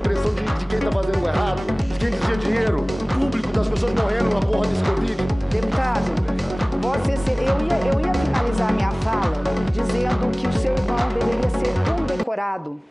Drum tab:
CC |----------------|x---------------|----------------|----------------|
RD |----------------|x-x-x-x-x-x-x-x-|x-x-x-x-x-x-x-x-|x-x-x-x-x-x-x-x-|
HH |xxoxxxoxxxoxxxox|xxoxxxoxxxoxxxox|xxoxxxoxxxoxxxox|xxoxxxoxxxoxxxox|
CP |-x--x-------x---|----x-------x---|----x-------x---|----x-------x---|
SD |---r---r--r-r--r|---r---r--r-r--r|---r---r--r-r--r|---r---r--r-r--r|
BD |o-o-o---o-o-o---|o-o-o---o---o---|o-o-o---o---o---|o-o-o---o---o---|

CC |----------------|----------------|----------------|
RD |x-x-x-x-x-x-x-x-|x-x-x-x-x-x-x-x-|x-x-x-x-x-x-x-x-|
HH |xxoxxxoxxxoxxxox|xxoxxxoxxxoxxxox|xxoxxxoxxxoxxxox|
CP |----x-------x---|----x-------x---|----x-------x---|
SD |---r---r--r-r--r|---r---r--r-r--r|---r---r--r-r--r|
BD |o-o-o---o---o---|o-o-o---o---o---|o-o-o---o---o---|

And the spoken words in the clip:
pressão de, de quem está fazendo o errado? De quem desvia dinheiro? Público, das pessoas morrendo na porra desse Covid? Deputado, Excelência, eu ia, eu ia finalizar a minha fala dizendo que o seu irmão deveria ser condecorado,